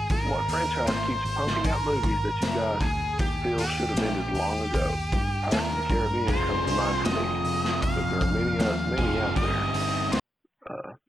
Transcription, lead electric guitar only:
0, 0, Header, 1, 2, 480
1, 0, Start_track
1, 0, Tempo, 771208
1, 60, Time_signature, 4, 2, 24, 8
1, 6347, End_track
2, 0, Start_track
2, 0, Title_t, "Lead electric guitar"
2, 0, Program_c, 0, 29
2, 69, Note_on_c, 0, 70, 86
2, 544, Note_off_c, 0, 70, 0
2, 547, Note_on_c, 0, 72, 70
2, 1030, Note_off_c, 0, 72, 0
2, 1033, Note_on_c, 0, 70, 86
2, 1750, Note_on_c, 0, 68, 67
2, 1773, Note_off_c, 0, 70, 0
2, 1973, Note_off_c, 0, 68, 0
2, 1992, Note_on_c, 0, 67, 83
2, 2232, Note_off_c, 0, 67, 0
2, 2240, Note_on_c, 0, 67, 75
2, 3437, Note_off_c, 0, 67, 0
2, 3439, Note_on_c, 0, 70, 75
2, 3906, Note_on_c, 0, 72, 97
2, 3929, Note_off_c, 0, 70, 0
2, 4388, Note_off_c, 0, 72, 0
2, 4390, Note_on_c, 0, 75, 76
2, 4844, Note_off_c, 0, 75, 0
2, 4867, Note_on_c, 0, 77, 96
2, 5347, Note_off_c, 0, 77, 0
2, 5355, Note_on_c, 0, 77, 85
2, 5804, Note_off_c, 0, 77, 0
2, 5832, Note_on_c, 0, 75, 96
2, 6297, Note_on_c, 0, 72, 77
2, 6320, Note_off_c, 0, 75, 0
2, 6347, Note_off_c, 0, 72, 0
2, 6347, End_track
0, 0, End_of_file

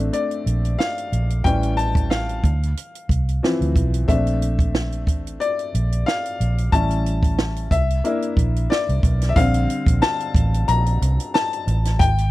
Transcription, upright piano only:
0, 0, Header, 1, 2, 480
1, 0, Start_track
1, 0, Tempo, 659341
1, 1055, Time_signature, 4, 2, 24, 8
1, 8958, End_track
2, 0, Start_track
2, 0, Title_t, "Upright piano"
2, 0, Program_c, 0, 0
2, 0, Control_c, 0, 64, 127
2, 0, Note_on_c, 0, 57, 51
2, 0, Note_on_c, 0, 60, 45
2, 0, Note_on_c, 0, 62, 58
2, 0, Note_on_c, 0, 76, 88
2, 95, Note_on_c, 0, 74, 70
2, 546, Note_off_c, 0, 57, 0
2, 546, Note_off_c, 0, 74, 0
2, 549, Note_off_c, 0, 60, 0
2, 551, Note_off_c, 0, 62, 0
2, 572, Note_on_c, 0, 77, 78
2, 1050, Note_on_c, 0, 79, 94
2, 1054, Note_on_c, 0, 55, 47
2, 1057, Note_on_c, 0, 61, 46
2, 1061, Note_on_c, 0, 52, 57
2, 1064, Control_c, 0, 64, 0
2, 1067, Note_off_c, 0, 76, 0
2, 1068, Note_off_c, 0, 77, 0
2, 1198, Control_c, 0, 64, 127
2, 1288, Note_on_c, 0, 81, 87
2, 1299, Note_off_c, 0, 79, 0
2, 1530, Note_on_c, 0, 77, 73
2, 1539, Note_off_c, 0, 81, 0
2, 1745, Note_off_c, 0, 55, 0
2, 1747, Note_off_c, 0, 61, 0
2, 1749, Note_off_c, 0, 52, 0
2, 1785, Control_c, 0, 64, 0
2, 1915, Control_c, 0, 64, 127
2, 2495, Note_on_c, 0, 53, 55
2, 2498, Note_on_c, 0, 60, 46
2, 2504, Note_on_c, 0, 52, 55
2, 2703, Note_off_c, 0, 77, 0
2, 2951, Note_off_c, 0, 53, 0
2, 2953, Note_off_c, 0, 60, 0
2, 2955, Note_off_c, 0, 52, 0
2, 2969, Note_on_c, 0, 76, 75
2, 2973, Note_on_c, 0, 57, 48
2, 2979, Note_on_c, 0, 60, 44
2, 2982, Control_c, 0, 64, 0
2, 2982, Note_on_c, 0, 62, 59
2, 3111, Control_c, 0, 64, 127
2, 3665, Note_off_c, 0, 57, 0
2, 3668, Note_off_c, 0, 60, 0
2, 3669, Note_off_c, 0, 62, 0
2, 3932, Note_on_c, 0, 74, 81
2, 3961, Note_off_c, 0, 76, 0
2, 4414, Note_on_c, 0, 77, 89
2, 4428, Note_off_c, 0, 74, 0
2, 4895, Note_on_c, 0, 81, 98
2, 4900, Note_on_c, 0, 55, 48
2, 4903, Control_c, 0, 64, 0
2, 4903, Note_on_c, 0, 61, 48
2, 4907, Note_on_c, 0, 64, 57
2, 4909, Note_off_c, 0, 77, 0
2, 5011, Control_c, 0, 64, 127
2, 5588, Note_off_c, 0, 55, 0
2, 5590, Note_off_c, 0, 61, 0
2, 5592, Note_off_c, 0, 64, 0
2, 5613, Note_on_c, 0, 76, 92
2, 5625, Control_c, 0, 64, 0
2, 5636, Note_off_c, 0, 81, 0
2, 5769, Control_c, 0, 64, 127
2, 5855, Note_on_c, 0, 58, 50
2, 5858, Note_on_c, 0, 62, 47
2, 5864, Note_on_c, 0, 64, 65
2, 6334, Note_on_c, 0, 74, 81
2, 6545, Note_off_c, 0, 76, 0
2, 6762, Note_on_c, 0, 76, 71
2, 6780, Note_off_c, 0, 74, 0
2, 6786, Note_off_c, 0, 58, 0
2, 6787, Note_off_c, 0, 62, 0
2, 6790, Note_off_c, 0, 64, 0
2, 6812, Note_off_c, 0, 76, 0
2, 6813, Note_on_c, 0, 77, 100
2, 6817, Note_on_c, 0, 50, 58
2, 6820, Note_on_c, 0, 55, 48
2, 6823, Control_c, 0, 64, 0
2, 6825, Note_on_c, 0, 60, 63
2, 6942, Control_c, 0, 64, 127
2, 7265, Note_off_c, 0, 77, 0
2, 7294, Note_on_c, 0, 81, 94
2, 7775, Note_on_c, 0, 82, 103
2, 7789, Note_off_c, 0, 81, 0
2, 8257, Note_on_c, 0, 81, 98
2, 8269, Note_off_c, 0, 82, 0
2, 8707, Note_off_c, 0, 50, 0
2, 8708, Note_off_c, 0, 55, 0
2, 8711, Note_off_c, 0, 60, 0
2, 8731, Note_on_c, 0, 79, 99
2, 8743, Control_c, 0, 64, 0
2, 8750, Note_off_c, 0, 81, 0
2, 8858, Control_c, 0, 64, 127
2, 8956, Note_off_c, 0, 79, 0
2, 8958, End_track
0, 0, End_of_file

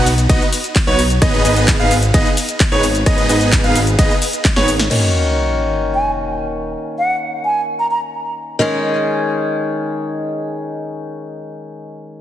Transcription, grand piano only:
0, 0, Header, 1, 2, 480
1, 0, Start_track
1, 0, Key_signature, 6, "major"
1, 0, Tempo, 461538
1, 1267, Time_signature, 4, 2, 24, 8
1, 12690, End_track
2, 0, Start_track
2, 0, Title_t, "Grand piano"
2, 0, Program_c, 0, 0
2, 307, Note_on_c, 0, 75, 106
2, 444, Note_off_c, 0, 75, 0
2, 906, Note_on_c, 0, 73, 106
2, 1043, Note_off_c, 0, 73, 0
2, 1267, Note_on_c, 0, 75, 110
2, 1478, Note_off_c, 0, 75, 0
2, 1507, Note_on_c, 0, 75, 84
2, 1838, Note_off_c, 0, 75, 0
2, 1866, Note_on_c, 0, 77, 89
2, 2003, Note_off_c, 0, 77, 0
2, 2226, Note_on_c, 0, 75, 105
2, 2363, Note_off_c, 0, 75, 0
2, 2826, Note_on_c, 0, 73, 105
2, 2963, Note_off_c, 0, 73, 0
2, 3186, Note_on_c, 0, 75, 106
2, 3397, Note_off_c, 0, 75, 0
2, 3426, Note_on_c, 0, 75, 88
2, 3757, Note_off_c, 0, 75, 0
2, 3786, Note_on_c, 0, 77, 84
2, 3923, Note_off_c, 0, 77, 0
2, 4146, Note_on_c, 0, 75, 104
2, 4283, Note_off_c, 0, 75, 0
2, 4746, Note_on_c, 0, 73, 106
2, 4883, Note_off_c, 0, 73, 0
2, 12690, End_track
0, 0, End_of_file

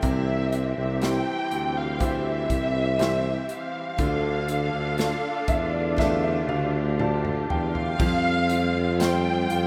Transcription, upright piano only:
0, 0, Header, 1, 2, 480
1, 0, Start_track
1, 0, Key_signature, 0, "major"
1, 0, Tempo, 991736
1, 15, Time_signature, 4, 2, 24, 8
1, 2416, Tempo, 1003344
1, 4652, End_track
2, 0, Start_track
2, 0, Title_t, "Upright piano"
2, 0, Program_c, 0, 0
2, 0, Control_c, 0, 64, 127
2, 13, Note_on_c, 0, 48, 61
2, 23, Control_c, 0, 64, 0
2, 116, Control_c, 0, 64, 127
2, 492, Note_on_c, 0, 64, 43
2, 494, Note_on_c, 0, 67, 42
2, 496, Note_on_c, 0, 72, 51
2, 957, Note_off_c, 0, 64, 0
2, 958, Note_off_c, 0, 67, 0
2, 959, Note_off_c, 0, 72, 0
2, 969, Note_on_c, 0, 64, 45
2, 970, Note_on_c, 0, 67, 42
2, 973, Note_on_c, 0, 72, 50
2, 1435, Note_off_c, 0, 64, 0
2, 1436, Note_off_c, 0, 67, 0
2, 1438, Note_off_c, 0, 72, 0
2, 1446, Note_on_c, 0, 52, 47
2, 1448, Note_on_c, 0, 67, 42
2, 1450, Note_on_c, 0, 72, 49
2, 1912, Note_off_c, 0, 48, 0
2, 1915, Note_off_c, 0, 52, 0
2, 1916, Note_off_c, 0, 67, 0
2, 1917, Note_off_c, 0, 72, 0
2, 1931, Note_on_c, 0, 50, 67
2, 1938, Control_c, 0, 64, 0
2, 2015, Control_c, 0, 64, 127
2, 2413, Note_on_c, 0, 62, 44
2, 2416, Note_on_c, 0, 65, 44
2, 2418, Note_on_c, 0, 69, 50
2, 2653, Note_on_c, 0, 76, 65
2, 2765, Note_off_c, 0, 76, 0
2, 2772, Note_on_c, 0, 74, 57
2, 2878, Note_off_c, 0, 62, 0
2, 2879, Note_off_c, 0, 65, 0
2, 2880, Note_off_c, 0, 69, 0
2, 2884, Note_off_c, 0, 74, 0
2, 2893, Note_on_c, 0, 62, 43
2, 2895, Note_on_c, 0, 65, 44
2, 2895, Note_on_c, 0, 76, 64
2, 2897, Note_on_c, 0, 69, 52
2, 3005, Note_off_c, 0, 76, 0
2, 3012, Note_on_c, 0, 76, 56
2, 3125, Note_off_c, 0, 76, 0
2, 3134, Note_on_c, 0, 77, 64
2, 3359, Note_off_c, 0, 77, 0
2, 3362, Note_off_c, 0, 62, 0
2, 3363, Note_off_c, 0, 65, 0
2, 3364, Note_off_c, 0, 69, 0
2, 3375, Note_on_c, 0, 62, 45
2, 3378, Note_on_c, 0, 65, 43
2, 3378, Note_on_c, 0, 81, 60
2, 3381, Note_on_c, 0, 69, 50
2, 3602, Note_off_c, 0, 81, 0
2, 3618, Note_on_c, 0, 79, 61
2, 3837, Note_off_c, 0, 50, 0
2, 3840, Note_off_c, 0, 79, 0
2, 3841, Note_off_c, 0, 62, 0
2, 3843, Note_off_c, 0, 65, 0
2, 3844, Note_off_c, 0, 69, 0
2, 3855, Note_on_c, 0, 53, 63
2, 3862, Control_c, 0, 64, 0
2, 3945, Control_c, 0, 64, 127
2, 4091, Note_on_c, 0, 65, 53
2, 4333, Note_on_c, 0, 72, 57
2, 4566, Note_off_c, 0, 65, 0
2, 4573, Note_on_c, 0, 65, 50
2, 4652, Note_off_c, 0, 53, 0
2, 4652, Note_off_c, 0, 65, 0
2, 4652, Note_off_c, 0, 72, 0
2, 4652, End_track
0, 0, End_of_file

